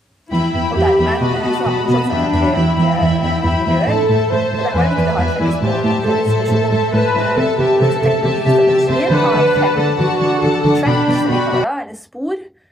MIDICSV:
0, 0, Header, 1, 5, 480
1, 0, Start_track
1, 0, Tempo, 446429
1, 342, Time_signature, 4, 2, 24, 8
1, 3701, Tempo, 436999
1, 12708, End_track
2, 0, Start_track
2, 0, Title_t, "Violin section"
2, 0, Program_c, 0, 48
2, 341, Note_on_c, 0, 83, 30
2, 570, Note_off_c, 0, 83, 0
2, 583, Note_on_c, 0, 83, 27
2, 807, Note_off_c, 0, 83, 0
2, 820, Note_on_c, 0, 83, 29
2, 1055, Note_off_c, 0, 83, 0
2, 1071, Note_on_c, 0, 83, 26
2, 1295, Note_off_c, 0, 83, 0
2, 1308, Note_on_c, 0, 83, 33
2, 1529, Note_off_c, 0, 83, 0
2, 1542, Note_on_c, 0, 83, 29
2, 1771, Note_off_c, 0, 83, 0
2, 1784, Note_on_c, 0, 83, 29
2, 2021, Note_off_c, 0, 83, 0
2, 2034, Note_on_c, 0, 83, 28
2, 2250, Note_off_c, 0, 83, 0
2, 2263, Note_on_c, 0, 83, 30
2, 2492, Note_off_c, 0, 83, 0
2, 2504, Note_on_c, 0, 83, 29
2, 2727, Note_off_c, 0, 83, 0
2, 2740, Note_on_c, 0, 83, 30
2, 2963, Note_off_c, 0, 83, 0
2, 2976, Note_on_c, 0, 83, 26
2, 3207, Note_off_c, 0, 83, 0
2, 3220, Note_on_c, 0, 83, 35
2, 3449, Note_off_c, 0, 83, 0
2, 3462, Note_on_c, 0, 83, 31
2, 3677, Note_off_c, 0, 83, 0
2, 3690, Note_on_c, 0, 83, 29
2, 3927, Note_off_c, 0, 83, 0
2, 3941, Note_on_c, 0, 83, 26
2, 4175, Note_off_c, 0, 83, 0
2, 4175, Note_on_c, 0, 81, 34
2, 4399, Note_off_c, 0, 81, 0
2, 4412, Note_on_c, 0, 81, 29
2, 4646, Note_off_c, 0, 81, 0
2, 4659, Note_on_c, 0, 81, 30
2, 4885, Note_off_c, 0, 81, 0
2, 4898, Note_on_c, 0, 81, 31
2, 5134, Note_on_c, 0, 80, 39
2, 5136, Note_off_c, 0, 81, 0
2, 5363, Note_off_c, 0, 80, 0
2, 5377, Note_on_c, 0, 80, 32
2, 5606, Note_off_c, 0, 80, 0
2, 5619, Note_on_c, 0, 80, 36
2, 5853, Note_off_c, 0, 80, 0
2, 5866, Note_on_c, 0, 80, 33
2, 6100, Note_off_c, 0, 80, 0
2, 6109, Note_on_c, 0, 81, 35
2, 6320, Note_off_c, 0, 81, 0
2, 6333, Note_on_c, 0, 81, 33
2, 6564, Note_off_c, 0, 81, 0
2, 6577, Note_on_c, 0, 81, 35
2, 6801, Note_off_c, 0, 81, 0
2, 6814, Note_on_c, 0, 81, 36
2, 7044, Note_off_c, 0, 81, 0
2, 7057, Note_on_c, 0, 81, 40
2, 7289, Note_off_c, 0, 81, 0
2, 7310, Note_on_c, 0, 81, 32
2, 7528, Note_off_c, 0, 81, 0
2, 7542, Note_on_c, 0, 81, 40
2, 7766, Note_off_c, 0, 81, 0
2, 7780, Note_on_c, 0, 81, 33
2, 8006, Note_off_c, 0, 81, 0
2, 8019, Note_on_c, 0, 81, 41
2, 8243, Note_off_c, 0, 81, 0
2, 8256, Note_on_c, 0, 81, 40
2, 8482, Note_off_c, 0, 81, 0
2, 8495, Note_on_c, 0, 81, 35
2, 8726, Note_off_c, 0, 81, 0
2, 8738, Note_on_c, 0, 81, 37
2, 8954, Note_off_c, 0, 81, 0
2, 8967, Note_on_c, 0, 81, 42
2, 9180, Note_off_c, 0, 81, 0
2, 9193, Note_on_c, 0, 81, 37
2, 9428, Note_off_c, 0, 81, 0
2, 9441, Note_on_c, 0, 81, 40
2, 9669, Note_off_c, 0, 81, 0
2, 9682, Note_on_c, 0, 81, 35
2, 9898, Note_off_c, 0, 81, 0
2, 9911, Note_on_c, 0, 81, 42
2, 10155, Note_off_c, 0, 81, 0
2, 10169, Note_on_c, 0, 81, 40
2, 10406, Note_off_c, 0, 81, 0
2, 10422, Note_on_c, 0, 81, 36
2, 10638, Note_off_c, 0, 81, 0
2, 10651, Note_on_c, 0, 81, 38
2, 10883, Note_off_c, 0, 81, 0
2, 10899, Note_on_c, 0, 81, 45
2, 11115, Note_off_c, 0, 81, 0
2, 11128, Note_on_c, 0, 81, 35
2, 11353, Note_off_c, 0, 81, 0
2, 11367, Note_on_c, 0, 81, 41
2, 11594, Note_off_c, 0, 81, 0
2, 11607, Note_on_c, 0, 81, 34
2, 11846, Note_off_c, 0, 81, 0
2, 11846, Note_on_c, 0, 83, 38
2, 12074, Note_off_c, 0, 83, 0
2, 12087, Note_on_c, 0, 83, 35
2, 12313, Note_off_c, 0, 83, 0
2, 12326, Note_on_c, 0, 83, 38
2, 12557, Note_off_c, 0, 83, 0
2, 12571, Note_on_c, 0, 83, 34
2, 12708, Note_off_c, 0, 83, 0
2, 12708, End_track
3, 0, Start_track
3, 0, Title_t, "Violin section"
3, 0, Program_c, 1, 48
3, 332, Note_on_c, 1, 79, 34
3, 336, Note_on_c, 1, 76, 31
3, 560, Note_off_c, 1, 76, 0
3, 562, Note_off_c, 1, 79, 0
3, 573, Note_on_c, 1, 76, 26
3, 574, Note_on_c, 1, 79, 29
3, 805, Note_off_c, 1, 79, 0
3, 808, Note_off_c, 1, 76, 0
3, 818, Note_on_c, 1, 79, 30
3, 821, Note_on_c, 1, 76, 28
3, 1038, Note_off_c, 1, 79, 0
3, 1039, Note_off_c, 1, 76, 0
3, 1051, Note_on_c, 1, 79, 23
3, 1052, Note_on_c, 1, 76, 27
3, 1290, Note_off_c, 1, 76, 0
3, 1290, Note_off_c, 1, 79, 0
3, 1294, Note_on_c, 1, 81, 31
3, 1296, Note_on_c, 1, 75, 29
3, 1511, Note_off_c, 1, 81, 0
3, 1515, Note_off_c, 1, 75, 0
3, 1524, Note_on_c, 1, 81, 27
3, 1528, Note_on_c, 1, 75, 31
3, 1752, Note_off_c, 1, 75, 0
3, 1753, Note_off_c, 1, 81, 0
3, 1765, Note_on_c, 1, 75, 30
3, 1766, Note_on_c, 1, 81, 27
3, 2001, Note_off_c, 1, 81, 0
3, 2003, Note_off_c, 1, 75, 0
3, 2014, Note_on_c, 1, 81, 27
3, 2016, Note_on_c, 1, 75, 27
3, 2247, Note_on_c, 1, 76, 33
3, 2247, Note_on_c, 1, 79, 37
3, 2257, Note_off_c, 1, 81, 0
3, 2258, Note_off_c, 1, 75, 0
3, 2483, Note_off_c, 1, 79, 0
3, 2484, Note_off_c, 1, 76, 0
3, 2496, Note_on_c, 1, 79, 29
3, 2497, Note_on_c, 1, 76, 28
3, 2724, Note_off_c, 1, 79, 0
3, 2728, Note_off_c, 1, 76, 0
3, 2736, Note_on_c, 1, 79, 29
3, 2741, Note_on_c, 1, 76, 29
3, 2956, Note_off_c, 1, 76, 0
3, 2962, Note_off_c, 1, 79, 0
3, 2969, Note_on_c, 1, 76, 27
3, 2975, Note_on_c, 1, 79, 27
3, 3209, Note_off_c, 1, 79, 0
3, 3211, Note_off_c, 1, 76, 0
3, 3222, Note_on_c, 1, 79, 32
3, 3223, Note_on_c, 1, 76, 31
3, 3443, Note_off_c, 1, 76, 0
3, 3445, Note_off_c, 1, 79, 0
3, 3456, Note_on_c, 1, 76, 32
3, 3458, Note_on_c, 1, 79, 33
3, 3674, Note_off_c, 1, 79, 0
3, 3675, Note_off_c, 1, 76, 0
3, 3687, Note_on_c, 1, 79, 31
3, 3688, Note_on_c, 1, 76, 32
3, 3922, Note_off_c, 1, 76, 0
3, 3923, Note_off_c, 1, 79, 0
3, 3935, Note_on_c, 1, 76, 32
3, 3937, Note_on_c, 1, 79, 29
3, 4166, Note_off_c, 1, 76, 0
3, 4173, Note_off_c, 1, 79, 0
3, 4179, Note_on_c, 1, 76, 36
3, 4180, Note_on_c, 1, 72, 34
3, 4395, Note_off_c, 1, 72, 0
3, 4402, Note_off_c, 1, 76, 0
3, 4408, Note_on_c, 1, 72, 29
3, 4415, Note_on_c, 1, 76, 30
3, 4639, Note_off_c, 1, 72, 0
3, 4639, Note_off_c, 1, 76, 0
3, 4652, Note_on_c, 1, 72, 29
3, 4652, Note_on_c, 1, 76, 32
3, 4881, Note_off_c, 1, 76, 0
3, 4883, Note_off_c, 1, 72, 0
3, 4895, Note_on_c, 1, 76, 30
3, 4896, Note_on_c, 1, 72, 31
3, 5132, Note_off_c, 1, 76, 0
3, 5135, Note_off_c, 1, 72, 0
3, 5145, Note_on_c, 1, 74, 33
3, 5145, Note_on_c, 1, 76, 36
3, 5359, Note_off_c, 1, 74, 0
3, 5362, Note_off_c, 1, 76, 0
3, 5372, Note_on_c, 1, 74, 31
3, 5375, Note_on_c, 1, 76, 31
3, 5606, Note_off_c, 1, 74, 0
3, 5611, Note_off_c, 1, 76, 0
3, 5619, Note_on_c, 1, 74, 34
3, 5624, Note_on_c, 1, 76, 35
3, 5852, Note_off_c, 1, 74, 0
3, 5858, Note_off_c, 1, 76, 0
3, 5865, Note_on_c, 1, 74, 34
3, 5871, Note_on_c, 1, 76, 34
3, 6096, Note_off_c, 1, 76, 0
3, 6100, Note_off_c, 1, 74, 0
3, 6106, Note_on_c, 1, 72, 39
3, 6109, Note_on_c, 1, 76, 41
3, 6323, Note_off_c, 1, 72, 0
3, 6329, Note_off_c, 1, 76, 0
3, 6336, Note_on_c, 1, 72, 34
3, 6342, Note_on_c, 1, 76, 35
3, 6543, Note_off_c, 1, 72, 0
3, 6543, Note_off_c, 1, 76, 0
3, 6556, Note_on_c, 1, 72, 35
3, 6556, Note_on_c, 1, 76, 34
3, 6797, Note_off_c, 1, 76, 0
3, 6799, Note_off_c, 1, 72, 0
3, 6810, Note_on_c, 1, 72, 32
3, 6810, Note_on_c, 1, 76, 33
3, 7020, Note_off_c, 1, 76, 0
3, 7023, Note_off_c, 1, 72, 0
3, 7033, Note_on_c, 1, 76, 37
3, 7036, Note_on_c, 1, 72, 37
3, 7276, Note_off_c, 1, 72, 0
3, 7277, Note_off_c, 1, 76, 0
3, 7289, Note_on_c, 1, 72, 35
3, 7289, Note_on_c, 1, 76, 37
3, 7513, Note_off_c, 1, 72, 0
3, 7515, Note_off_c, 1, 76, 0
3, 7526, Note_on_c, 1, 72, 36
3, 7528, Note_on_c, 1, 76, 36
3, 7759, Note_off_c, 1, 76, 0
3, 7765, Note_off_c, 1, 72, 0
3, 7772, Note_on_c, 1, 76, 35
3, 7777, Note_on_c, 1, 72, 37
3, 7998, Note_off_c, 1, 76, 0
3, 8009, Note_off_c, 1, 72, 0
3, 8011, Note_on_c, 1, 76, 41
3, 8012, Note_off_c, 1, 76, 0
3, 8012, Note_on_c, 1, 76, 42
3, 8241, Note_off_c, 1, 76, 0
3, 8254, Note_on_c, 1, 76, 33
3, 8256, Note_off_c, 1, 76, 0
3, 8256, Note_on_c, 1, 76, 37
3, 8469, Note_off_c, 1, 76, 0
3, 8482, Note_on_c, 1, 76, 37
3, 8486, Note_off_c, 1, 76, 0
3, 8486, Note_on_c, 1, 76, 40
3, 8710, Note_off_c, 1, 76, 0
3, 8723, Note_on_c, 1, 76, 34
3, 8724, Note_off_c, 1, 76, 0
3, 8724, Note_on_c, 1, 76, 34
3, 8951, Note_off_c, 1, 76, 0
3, 8964, Note_on_c, 1, 76, 43
3, 8971, Note_off_c, 1, 76, 0
3, 8971, Note_on_c, 1, 76, 40
3, 9190, Note_off_c, 1, 76, 0
3, 9204, Note_on_c, 1, 76, 38
3, 9206, Note_off_c, 1, 76, 0
3, 9206, Note_on_c, 1, 76, 39
3, 9429, Note_off_c, 1, 76, 0
3, 9442, Note_on_c, 1, 76, 40
3, 9447, Note_off_c, 1, 76, 0
3, 9447, Note_on_c, 1, 76, 38
3, 9660, Note_off_c, 1, 76, 0
3, 9673, Note_on_c, 1, 76, 37
3, 9674, Note_off_c, 1, 76, 0
3, 9674, Note_on_c, 1, 76, 38
3, 9913, Note_off_c, 1, 76, 0
3, 9926, Note_on_c, 1, 74, 44
3, 9929, Note_on_c, 1, 78, 44
3, 10145, Note_off_c, 1, 74, 0
3, 10147, Note_off_c, 1, 78, 0
3, 10158, Note_on_c, 1, 74, 36
3, 10161, Note_on_c, 1, 78, 34
3, 10386, Note_off_c, 1, 74, 0
3, 10389, Note_off_c, 1, 78, 0
3, 10399, Note_on_c, 1, 74, 39
3, 10403, Note_on_c, 1, 78, 36
3, 10632, Note_off_c, 1, 78, 0
3, 10634, Note_off_c, 1, 74, 0
3, 10645, Note_on_c, 1, 78, 35
3, 10647, Note_on_c, 1, 74, 32
3, 10849, Note_off_c, 1, 78, 0
3, 10853, Note_off_c, 1, 74, 0
3, 10862, Note_on_c, 1, 78, 41
3, 10866, Note_on_c, 1, 74, 39
3, 11102, Note_off_c, 1, 78, 0
3, 11105, Note_off_c, 1, 74, 0
3, 11115, Note_on_c, 1, 78, 40
3, 11118, Note_on_c, 1, 74, 39
3, 11348, Note_off_c, 1, 78, 0
3, 11352, Note_off_c, 1, 74, 0
3, 11361, Note_on_c, 1, 78, 37
3, 11365, Note_on_c, 1, 74, 41
3, 11582, Note_off_c, 1, 78, 0
3, 11584, Note_off_c, 1, 74, 0
3, 11595, Note_on_c, 1, 78, 40
3, 11597, Note_on_c, 1, 74, 37
3, 11824, Note_off_c, 1, 74, 0
3, 11836, Note_on_c, 1, 79, 40
3, 11837, Note_on_c, 1, 74, 41
3, 11840, Note_off_c, 1, 78, 0
3, 12067, Note_off_c, 1, 74, 0
3, 12067, Note_off_c, 1, 79, 0
3, 12080, Note_on_c, 1, 79, 37
3, 12081, Note_on_c, 1, 74, 35
3, 12314, Note_off_c, 1, 79, 0
3, 12317, Note_off_c, 1, 74, 0
3, 12328, Note_on_c, 1, 79, 35
3, 12331, Note_on_c, 1, 74, 36
3, 12556, Note_off_c, 1, 74, 0
3, 12557, Note_off_c, 1, 79, 0
3, 12569, Note_on_c, 1, 74, 31
3, 12570, Note_on_c, 1, 79, 29
3, 12708, Note_off_c, 1, 74, 0
3, 12708, Note_off_c, 1, 79, 0
3, 12708, End_track
4, 0, Start_track
4, 0, Title_t, "Viola section"
4, 0, Program_c, 2, 48
4, 340, Note_on_c, 2, 64, 45
4, 787, Note_off_c, 2, 64, 0
4, 816, Note_on_c, 2, 67, 39
4, 1297, Note_off_c, 2, 67, 0
4, 1300, Note_on_c, 2, 66, 42
4, 2009, Note_off_c, 2, 66, 0
4, 2029, Note_on_c, 2, 59, 37
4, 2265, Note_off_c, 2, 59, 0
4, 2273, Note_on_c, 2, 62, 53
4, 2737, Note_off_c, 2, 62, 0
4, 2750, Note_on_c, 2, 64, 41
4, 4172, Note_on_c, 2, 69, 51
4, 4183, Note_off_c, 2, 64, 0
4, 4647, Note_off_c, 2, 69, 0
4, 4652, Note_on_c, 2, 72, 44
4, 5139, Note_off_c, 2, 72, 0
4, 5143, Note_on_c, 2, 71, 49
4, 5865, Note_off_c, 2, 71, 0
4, 5867, Note_on_c, 2, 64, 50
4, 5955, Note_off_c, 2, 64, 0
4, 6101, Note_on_c, 2, 67, 61
4, 6565, Note_off_c, 2, 67, 0
4, 6571, Note_on_c, 2, 69, 50
4, 7526, Note_on_c, 2, 71, 64
4, 7530, Note_off_c, 2, 69, 0
4, 8008, Note_off_c, 2, 71, 0
4, 8009, Note_on_c, 2, 69, 56
4, 8247, Note_on_c, 2, 67, 52
4, 8249, Note_off_c, 2, 69, 0
4, 8482, Note_off_c, 2, 67, 0
4, 8486, Note_on_c, 2, 69, 54
4, 8965, Note_off_c, 2, 69, 0
4, 8968, Note_on_c, 2, 67, 57
4, 9680, Note_off_c, 2, 67, 0
4, 9681, Note_on_c, 2, 72, 62
4, 9917, Note_off_c, 2, 72, 0
4, 9927, Note_on_c, 2, 71, 72
4, 10645, Note_on_c, 2, 69, 60
4, 10651, Note_off_c, 2, 71, 0
4, 10733, Note_off_c, 2, 69, 0
4, 10877, Note_on_c, 2, 66, 52
4, 11351, Note_off_c, 2, 66, 0
4, 11363, Note_on_c, 2, 69, 58
4, 11607, Note_off_c, 2, 69, 0
4, 11844, Note_on_c, 2, 62, 56
4, 12296, Note_off_c, 2, 62, 0
4, 12325, Note_on_c, 2, 66, 58
4, 12708, Note_off_c, 2, 66, 0
4, 12708, End_track
5, 0, Start_track
5, 0, Title_t, "Cello section"
5, 0, Program_c, 3, 48
5, 343, Note_on_c, 3, 40, 33
5, 429, Note_off_c, 3, 40, 0
5, 585, Note_on_c, 3, 40, 31
5, 671, Note_off_c, 3, 40, 0
5, 827, Note_on_c, 3, 40, 29
5, 913, Note_off_c, 3, 40, 0
5, 1070, Note_on_c, 3, 40, 30
5, 1156, Note_off_c, 3, 40, 0
5, 1303, Note_on_c, 3, 47, 32
5, 1389, Note_off_c, 3, 47, 0
5, 1539, Note_on_c, 3, 47, 29
5, 1625, Note_off_c, 3, 47, 0
5, 1786, Note_on_c, 3, 47, 35
5, 1872, Note_off_c, 3, 47, 0
5, 2028, Note_on_c, 3, 47, 31
5, 2114, Note_off_c, 3, 47, 0
5, 2273, Note_on_c, 3, 40, 33
5, 2359, Note_off_c, 3, 40, 0
5, 2514, Note_on_c, 3, 40, 30
5, 2600, Note_off_c, 3, 40, 0
5, 2747, Note_on_c, 3, 40, 31
5, 2833, Note_off_c, 3, 40, 0
5, 2980, Note_on_c, 3, 40, 33
5, 3066, Note_off_c, 3, 40, 0
5, 3225, Note_on_c, 3, 40, 32
5, 3311, Note_off_c, 3, 40, 0
5, 3461, Note_on_c, 3, 40, 31
5, 3547, Note_off_c, 3, 40, 0
5, 3701, Note_on_c, 3, 40, 38
5, 3789, Note_off_c, 3, 40, 0
5, 3942, Note_on_c, 3, 40, 34
5, 4030, Note_off_c, 3, 40, 0
5, 4182, Note_on_c, 3, 45, 33
5, 4270, Note_off_c, 3, 45, 0
5, 4420, Note_on_c, 3, 45, 36
5, 4508, Note_off_c, 3, 45, 0
5, 4663, Note_on_c, 3, 45, 34
5, 4751, Note_off_c, 3, 45, 0
5, 4900, Note_on_c, 3, 45, 34
5, 4988, Note_off_c, 3, 45, 0
5, 5139, Note_on_c, 3, 40, 41
5, 5227, Note_off_c, 3, 40, 0
5, 5376, Note_on_c, 3, 40, 31
5, 5464, Note_off_c, 3, 40, 0
5, 5616, Note_on_c, 3, 40, 36
5, 5704, Note_off_c, 3, 40, 0
5, 5860, Note_on_c, 3, 40, 34
5, 5948, Note_off_c, 3, 40, 0
5, 6098, Note_on_c, 3, 45, 38
5, 6186, Note_off_c, 3, 45, 0
5, 6339, Note_on_c, 3, 45, 38
5, 6427, Note_off_c, 3, 45, 0
5, 6572, Note_on_c, 3, 45, 33
5, 6660, Note_off_c, 3, 45, 0
5, 6814, Note_on_c, 3, 45, 36
5, 6902, Note_off_c, 3, 45, 0
5, 7050, Note_on_c, 3, 45, 40
5, 7138, Note_off_c, 3, 45, 0
5, 7289, Note_on_c, 3, 45, 36
5, 7377, Note_off_c, 3, 45, 0
5, 7532, Note_on_c, 3, 45, 44
5, 7620, Note_off_c, 3, 45, 0
5, 7773, Note_on_c, 3, 45, 37
5, 7861, Note_off_c, 3, 45, 0
5, 8016, Note_on_c, 3, 48, 44
5, 8104, Note_off_c, 3, 48, 0
5, 8253, Note_on_c, 3, 48, 45
5, 8341, Note_off_c, 3, 48, 0
5, 8496, Note_on_c, 3, 48, 39
5, 8584, Note_off_c, 3, 48, 0
5, 8741, Note_on_c, 3, 48, 40
5, 8828, Note_off_c, 3, 48, 0
5, 8976, Note_on_c, 3, 48, 43
5, 9064, Note_off_c, 3, 48, 0
5, 9212, Note_on_c, 3, 48, 38
5, 9299, Note_off_c, 3, 48, 0
5, 9449, Note_on_c, 3, 48, 42
5, 9537, Note_off_c, 3, 48, 0
5, 9688, Note_on_c, 3, 48, 39
5, 9776, Note_off_c, 3, 48, 0
5, 9925, Note_on_c, 3, 50, 43
5, 10013, Note_off_c, 3, 50, 0
5, 10173, Note_on_c, 3, 50, 40
5, 10261, Note_off_c, 3, 50, 0
5, 10419, Note_on_c, 3, 50, 41
5, 10507, Note_off_c, 3, 50, 0
5, 10660, Note_on_c, 3, 50, 38
5, 10748, Note_off_c, 3, 50, 0
5, 10896, Note_on_c, 3, 50, 42
5, 10984, Note_off_c, 3, 50, 0
5, 11135, Note_on_c, 3, 50, 39
5, 11223, Note_off_c, 3, 50, 0
5, 11372, Note_on_c, 3, 50, 43
5, 11460, Note_off_c, 3, 50, 0
5, 11612, Note_on_c, 3, 50, 37
5, 11700, Note_off_c, 3, 50, 0
5, 11853, Note_on_c, 3, 47, 45
5, 11941, Note_off_c, 3, 47, 0
5, 12092, Note_on_c, 3, 47, 35
5, 12180, Note_off_c, 3, 47, 0
5, 12333, Note_on_c, 3, 47, 36
5, 12420, Note_off_c, 3, 47, 0
5, 12579, Note_on_c, 3, 47, 38
5, 12667, Note_off_c, 3, 47, 0
5, 12708, End_track
0, 0, End_of_file